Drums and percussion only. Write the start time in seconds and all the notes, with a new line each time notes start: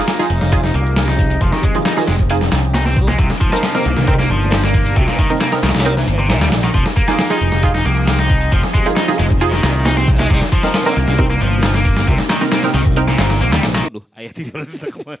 0.08 snare, closed hi-hat, shaker
0.19 snare, shaker
0.30 closed hi-hat
0.41 snare, shaker
0.52 kick, closed hi-hat, shaker
0.64 snare, shaker
0.74 closed hi-hat
0.86 shaker
0.96 snare, closed hi-hat, shaker
1.08 snare, shaker
1.19 kick, closed hi-hat
1.30 closed hi-hat, shaker
1.41 kick, closed hi-hat, shaker
1.52 snare, shaker
1.63 kick, closed hi-hat
1.75 closed hi-hat, shaker
1.85 snare, closed hi-hat, shaker
1.97 snare, shaker
2.08 snare, closed hi-hat
2.19 kick, shaker
2.30 closed hi-hat, shaker
2.41 snare, shaker
2.52 snare, closed hi-hat
2.64 shaker
2.74 snare, open hi-hat, shaker
2.86 snare, shaker
2.96 kick, closed hi-hat
3.08 snare, shaker
3.18 kick, closed hi-hat, shaker
3.30 snare, shaker
3.41 kick, closed hi-hat
3.52 snare, shaker
3.63 snare, closed hi-hat, shaker
3.74 snare, shaker
3.85 closed hi-hat
3.97 snare, shaker
4.07 kick, closed hi-hat, shaker
4.19 snare, shaker
4.41 shaker
4.52 snare, closed hi-hat, shaker
4.64 snare, shaker
4.74 kick, closed hi-hat
4.86 closed hi-hat, shaker
4.96 kick, closed hi-hat, shaker
5.08 snare, shaker
5.19 kick, closed hi-hat
5.30 closed hi-hat, shaker
5.41 snare, closed hi-hat, shaker
5.52 snare, shaker
5.63 snare, closed hi-hat
5.69 snare, closed hi-hat
5.74 snare, closed hi-hat, shaker
5.80 snare, closed hi-hat
5.85 closed hi-hat, shaker
5.97 snare, shaker
6.08 closed hi-hat
6.19 shaker
6.30 snare, closed hi-hat, shaker
6.41 snare, closed hi-hat, shaker
6.52 snare, closed hi-hat
6.63 snare, shaker
6.74 kick, closed hi-hat, shaker
6.85 snare, shaker
6.96 kick, closed hi-hat
7.08 snare, shaker
7.19 snare, closed hi-hat, shaker
7.30 snare, shaker
7.41 closed hi-hat
7.52 snare, shaker
7.63 kick, closed hi-hat, shaker
7.75 snare, shaker
7.85 closed hi-hat
7.97 shaker
8.07 snare, closed hi-hat, shaker
8.19 snare, shaker
8.29 kick, closed hi-hat
8.41 closed hi-hat, shaker
8.52 kick, closed hi-hat, shaker
8.63 snare, shaker
8.74 kick, closed hi-hat
8.86 closed hi-hat, shaker
8.96 snare, closed hi-hat, shaker
9.08 snare, shaker
9.19 snare, closed hi-hat
9.30 kick, shaker
9.41 closed hi-hat, shaker
9.53 snare, shaker
9.63 snare, closed hi-hat
9.75 shaker
9.85 snare, open hi-hat, shaker
9.97 snare, shaker
10.08 kick, closed hi-hat
10.19 snare, shaker
10.30 kick, closed hi-hat, shaker
10.41 snare, shaker
10.52 kick, closed hi-hat
10.63 snare, shaker
10.74 snare, closed hi-hat, shaker
10.86 snare, shaker
10.96 closed hi-hat
11.08 snare, shaker
11.19 kick, closed hi-hat, shaker
11.30 shaker
11.41 closed hi-hat
11.53 shaker
11.63 snare, closed hi-hat, shaker
11.74 snare, shaker
11.85 kick, closed hi-hat
11.97 snare, shaker
12.07 kick, closed hi-hat, shaker
12.18 snare, shaker
12.29 snare, closed hi-hat
12.41 snare, shaker
12.52 snare, closed hi-hat, shaker
12.63 snare, shaker
12.74 snare, closed hi-hat
12.85 kick, shaker
12.96 closed hi-hat, shaker
13.08 snare, shaker
13.18 snare, closed hi-hat
13.30 snare, shaker
13.41 closed hi-hat, shaker
13.52 snare, closed hi-hat, shaker
13.63 snare, closed hi-hat
13.75 snare, closed hi-hat, shaker